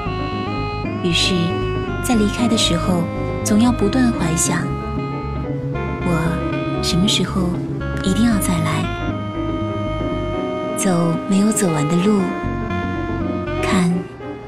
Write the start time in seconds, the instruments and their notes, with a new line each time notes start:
0.06 fingered electric bass G#1, clean electric guitar F#3 C4 D#4 G#4, tenor saxophone F#4
0.32 fingered electric bass G#2, clean electric guitar F#3 C4 D#4 G#4
0.46 fingered electric bass G#2, clean electric guitar F#3 C4 D#4 G#4, tenor saxophone G#4
0.58 fingered electric bass G#1
0.72 fingered electric bass G#1, muted clean electric guitar stroke
0.84 fingered electric bass G#2, clean electric guitar F#3 C4 D#4 G#4, tenor saxophone F#4
0.98 muted clean electric guitar stroke
1.09 fingered electric bass G#1, muted clean electric guitar stroke
1.24 clean electric guitar F#3 C4 D#4 G#4
1.35 fingered electric bass G#2
1.50 fingered electric bass G#2, muted clean electric guitar stroke
1.61 fingered electric bass G#1, muted clean electric guitar stroke
1.75 clean electric guitar F#3 C4 D#4 G#4
1.86 fingered electric bass G1, clean electric guitar F#3 C4 D#4 G#4, tenor saxophone F4
2.01 muted clean electric guitar stroke
2.12 fingered electric bass G#1, clean electric guitar F#3 C4 D#4 G#4
2.37 fingered electric bass G#2, clean electric guitar F#3 C4 D#4 G#4, tenor saxophone D#4
2.52 fingered electric bass G#2, clean electric guitar F#3 C4 D#4 G#4
2.64 fingered electric bass G#1
2.78 fingered electric bass G#1, muted clean electric guitar stroke
2.89 fingered electric bass G#2, clean electric guitar F#3 C4 D#4 G#4, tenor saxophone C4
3.04 muted clean electric guitar stroke
3.15 fingered electric bass G#1, muted clean electric guitar stroke
3.29 clean electric guitar F#3 C4 D#4 G#4
3.41 fingered electric bass G#2, muted clean electric guitar stroke
3.56 fingered electric bass G#2, muted clean electric guitar stroke
3.67 fingered electric bass G#1, tenor saxophone D#4, muted clean electric guitar stroke
3.81 clean electric guitar F#3 C4 D#4 G#4
3.93 fingered electric bass C2, clean electric guitar F#3 C4 D#4 G#4
4.08 muted clean electric guitar stroke
4.18 fingered electric bass C#2, clean electric guitar F3 C4 D#4 G#4, tenor saxophone F4
4.45 fingered electric bass C#3, clean electric guitar F3 C4 D#4 G#4
4.59 fingered electric bass C#3, clean electric guitar F3 C4 D#4 G#4, tenor saxophone G#4
4.70 fingered electric bass C#2
4.85 fingered electric bass C#2, muted clean electric guitar stroke
4.96 fingered electric bass C#3, clean electric guitar F3 C4 D#4 G#4, tenor saxophone G#4
5.11 muted clean electric guitar stroke
5.22 fingered electric bass C#2, muted clean electric guitar stroke
5.36 clean electric guitar F3 C4 D#4 G#4
5.48 fingered electric bass C#3, muted clean electric guitar stroke
5.61 fingered electric bass C#3, muted clean electric guitar stroke
5.73 fingered electric bass C#2, tenor saxophone F4, muted clean electric guitar stroke
5.87 clean electric guitar F3 C4 D#4 G#4
5.99 fingered electric bass C2, clean electric guitar F3 C4 D#4 G#4, tenor saxophone F4
6.14 muted clean electric guitar stroke
6.24 fingered electric bass C#2, clean electric guitar F3 C4 D#4 G#4, tenor saxophone D#4
6.50 fingered electric bass C#3, clean electric guitar F3 C4 D#4 G#4, tenor saxophone D#4
6.65 fingered electric bass C#3, clean electric guitar F3 C4 D#4 G#4
6.77 fingered electric bass C#2
6.91 fingered electric bass C#2, muted clean electric guitar stroke
7.01 fingered electric bass C#3, clean electric guitar F3 C4 D#4 G#4
7.16 muted clean electric guitar stroke
7.28 fingered electric bass C#2, muted clean electric guitar stroke
7.43 muted clean electric guitar stroke
7.53 fingered electric bass C#3, clean electric guitar F3 C4 D#4 G#4
7.68 fingered electric bass C#3, muted clean electric guitar stroke
7.79 fingered electric bass C#2, tenor saxophone C#4, muted clean electric guitar stroke
7.94 clean electric guitar F3 C4 D#4 G#4
8.05 fingered electric bass G1, clean electric guitar F3 C4 D#4 G#4
8.19 muted clean electric guitar stroke
8.31 fingered electric bass G#1, clean electric guitar F#3 C4 D#4 G#4, tenor saxophone D#4
8.56 fingered electric bass G#2, clean electric guitar F#3 C4 D#4 G#4
8.72 fingered electric bass G#2, clean electric guitar F#3 C4 D#4 G#4, tenor saxophone F#4
8.83 fingered electric bass G#1, tenor saxophone F4
8.97 fingered electric bass G#1, muted clean electric guitar stroke
9.08 fingered electric bass G#2, clean electric guitar F#3 C4 D#4 G#4, tenor saxophone D#4
9.23 muted clean electric guitar stroke
9.35 fingered electric bass G#1, muted clean electric guitar stroke
9.49 clean electric guitar F#3 C4 D#4 G#4
9.61 fingered electric bass G#2
9.74 fingered electric bass G#2, muted clean electric guitar stroke
9.86 fingered electric bass G#1, muted clean electric guitar stroke
10.00 clean electric guitar F#3 C4 D#4 G#4
10.11 fingered electric bass G1, clean electric guitar F#3 C4 D#4 G#4
10.26 muted clean electric guitar stroke
10.37 clean electric guitar F#3 C4 D#4 G#4
10.63 clean electric guitar F#3 C4 D#4 G#4
10.77 clean electric guitar F#3 C4 D#4 G#4
11.04 muted clean electric guitar stroke
11.14 clean electric guitar F#3 C4 D#4 G#4
11.29 muted clean electric guitar stroke
11.40 muted clean electric guitar stroke
11.54 clean electric guitar F#3 C4 D#4 G#4
11.66 tenor saxophone G#4, muted clean electric guitar stroke
11.80 muted clean electric guitar stroke
11.92 muted clean electric guitar stroke
12.06 clean electric guitar F#3 C4 D#4 G#4
12.18 clean electric guitar F#3 C4 D#4 G#4, tenor saxophone F4
12.32 muted clean electric guitar stroke
12.43 fingered electric bass F#1, clean electric guitar A#3 C#4 F4 A#4
12.58 muted clean electric guitar stroke
12.68 fingered electric bass F#2, tenor saxophone F4, muted clean electric guitar stroke
12.82 fingered electric bass F#2, clean electric guitar A#3 C#4 F4 A#4
12.95 fingered electric bass F#1, muted clean electric guitar stroke
13.09 fingered electric bass F#1, clean electric guitar A#3 C#4 F4 A#4
13.20 fingered electric bass F#2, clean electric guitar A#3 C#4 F4 C5, tenor saxophone D#4
13.35 muted clean electric guitar stroke
13.46 fingered electric bass F#1, tenor saxophone D#4, muted clean electric guitar stroke
13.60 muted clean electric guitar stroke
13.71 fingered electric bass F#2, clean electric guitar A#3 C#4 F4 A#4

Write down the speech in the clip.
于是，在离开的时候，总要不断怀想：我什么时候一定要再来。走没有走完的路，看